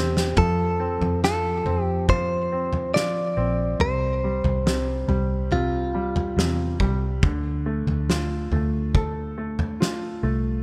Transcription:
0.00 0.34 E2 loud
0.00 0.35 C3 medium
0.00 0.34 A3 medium
0.00 0.40 C4 medium
0.00 0.33 F4 medium
0.00 0.41 G4 medium
0.17 snare medium
0.37 0.98 F2 loud
0.37 1.22 F3 medium
0.37 1.20 A4 medium
0.37 kick loud
0.37 floor tom medium
0.80 1.64 C4 medium
1.01 1.62 F2 medium
1.01 floor tom medium
1.24 2.07 F3 medium
1.24 1.82 A4 medium
1.24 snare medium
1.65 3.33 F2 medium
1.65 2.51 C4 medium
1.65 floor tom medium
1.82 2.06 G4 medium
2.08 2.93 F3 medium
2.08 2.94 C5 medium
2.08 kick loud
2.08 floor tom medium
2.52 3.35 C4 medium
2.73 floor tom medium
2.94 3.78 F3 medium
2.94 3.81 D5 medium
2.94 snare medium
3.37 3.77 A#1 medium
3.37 3.79 C4 medium
3.80 4.40 C2 medium
3.80 4.65 C3 medium
3.80 5.57 C5 loud
3.80 floor tom medium
4.24 5.07 G3 soft
4.44 5.05 C2 medium
4.44 floor tom medium
4.66 5.50 C3 medium
4.66 snare loud
5.08 6.33 C2 medium
5.08 5.93 G3 medium
5.08 floor tom medium
5.52 6.36 C3 medium
5.52 6.77 F4 medium
5.52 floor tom medium
5.94 6.79 G3 medium
6.16 floor tom medium
6.37 6.77 E2 medium
6.37 7.21 C3 medium
6.37 snare medium
6.80 7.20 C2 medium
6.80 7.22 G3 medium
6.80 kick medium
7.23 7.83 D2 loud
7.23 10.62 D3 medium
7.23 kick loud
7.23 floor tom medium
7.66 8.51 A3 medium
7.87 8.47 D2 medium
7.87 floor tom medium
8.09 9.77 F4 medium
8.09 snare medium
8.51 10.19 D2 medium
8.51 9.36 A3 medium
8.51 floor tom medium
8.95 10.62 A4 medium
8.95 kick medium
8.95 floor tom medium
9.38 10.22 A3 medium
9.59 floor tom medium
9.80 10.63 F4 medium
9.80 snare medium
10.23 10.63 C2 medium
10.23 10.63 A3 medium

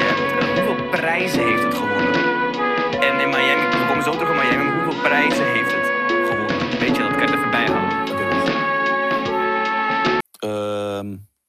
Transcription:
0.00 1.38 E3 medium
0.00 1.38 F#3 medium
0.00 1.38 A3 medium
0.00 10.21 A3 medium
0.00 7.69 B3 medium
0.00 1.37 C#4 medium
0.00 1.38 F#4 medium
0.00 7.69 B4 medium
0.00 0.57 C#5 medium
0.00 0.97 C#5 loud
0.00 10.21 C#6 medium
0.00 snare medium
0.00 closed hi-hat medium
0.08 snare medium
0.08 closed hi-hat medium
0.17 1.33 F#1 medium
0.17 snare soft
0.17 closed hi-hat medium
0.41 snare loud
0.56 0.95 C#5 medium
0.56 closed hi-hat medium
0.79 kick medium
0.96 closed hi-hat medium
1.20 snare medium
1.33 1.56 F1 loud
1.33 1.91 D3 medium
1.33 1.92 F3 medium
1.33 1.93 B3 medium
1.33 1.93 C#4 medium
1.33 1.61 F4 medium
1.33 kick loud
1.33 closed hi-hat medium
1.38 1.80 D5 loud
1.58 closed hi-hat soft
1.75 2.56 B4 loud
1.75 closed hi-hat medium
1.95 4.46 D3 medium
1.95 4.47 F3 medium
1.99 4.49 B3 medium
1.99 4.50 C#4 medium
1.99 snare medium
2.14 2.53 F4 medium
2.14 snare loud
2.14 closed hi-hat loud
2.54 2.93 G#4 loud
2.54 closed hi-hat medium
2.78 snare medium
2.93 3.32 F4 loud
2.93 3.31 C#5 medium
2.93 kick loud
2.93 closed hi-hat medium
3.33 4.17 F4 loud
3.33 closed hi-hat medium
3.57 snare soft
3.72 4.49 C#2 medium
3.72 3.98 F4 medium
3.72 snare loud
3.72 closed hi-hat medium
3.95 kick medium
4.13 4.96 G#4 loud
4.13 closed hi-hat medium
4.37 snare soft
4.51 4.72 F1 loud
4.51 5.08 D3 medium
4.51 5.08 F3 medium
4.51 5.09 B3 medium
4.51 5.10 C#4 medium
4.51 4.89 F4 medium
4.51 kick loud
4.51 closed hi-hat medium
4.91 5.36 B4 loud
4.91 open hi-hat medium
5.10 6.83 D3 medium
5.10 6.84 F3 medium
5.15 6.86 B3 medium
5.15 6.87 C#4 medium
5.30 5.68 C#5 medium
5.30 6.65 C#5 loud
5.30 snare loud
5.30 closed hi-hat medium
5.70 closed hi-hat medium
6.09 6.35 F4 medium
6.09 closed hi-hat medium
6.32 kick loud
6.49 7.65 F1 medium
6.49 snare medium
6.49 closed hi-hat medium
6.60 snare medium
6.60 closed hi-hat medium
6.71 snare medium
6.71 closed hi-hat medium
6.80 snare medium
6.80 closed hi-hat medium
6.87 7.05 D3 medium
6.87 7.06 F3 medium
6.87 7.06 B3 medium
6.87 7.07 C#4 loud
6.87 7.26 F4 medium
6.87 7.70 G#4 loud
6.87 closed hi-hat medium
7.10 7.63 D3 medium
7.10 7.63 F3 medium
7.10 7.64 B3 medium
7.10 7.64 C#4 loud
7.10 kick medium
7.28 closed hi-hat medium
7.53 snare medium
7.67 7.88 F#1 loud
7.67 8.24 E3 medium
7.67 8.24 F#3 medium
7.67 8.25 A3 medium
7.67 10.21 C#4 medium
7.67 8.25 C#4 medium
7.67 8.05 F#4 medium
7.67 8.11 A4 loud
7.67 10.21 C#5 medium
7.67 kick loud
7.67 closed hi-hat medium
7.91 closed hi-hat soft
8.07 8.48 C#5 medium
8.07 closed hi-hat medium
8.26 10.21 E3 medium
8.26 10.21 F#3 medium
8.31 10.21 A3 medium
8.31 10.21 C#4 medium
8.31 snare medium
8.46 8.84 C#5 medium
8.46 9.30 C#5 loud
8.46 snare loud
8.46 closed hi-hat medium
8.86 closed hi-hat medium
9.11 snare soft
9.25 9.51 F#4 medium
9.25 10.21 A4 loud
9.25 kick loud
9.25 closed hi-hat medium
9.65 closed hi-hat medium
9.90 snare soft
10.05 10.21 C#2 medium
10.05 10.21 F#4 medium
10.05 snare loud
10.05 closed hi-hat medium

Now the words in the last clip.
hebt, eh, hoeveel prijzen heeft het gewonnen? En in Miami, we komen zo terug op Miami, maar hoeveel prijzen heeft het gewonnen? Weet je dat? Kan je het even bijhouden? Oké, wacht. Ehm,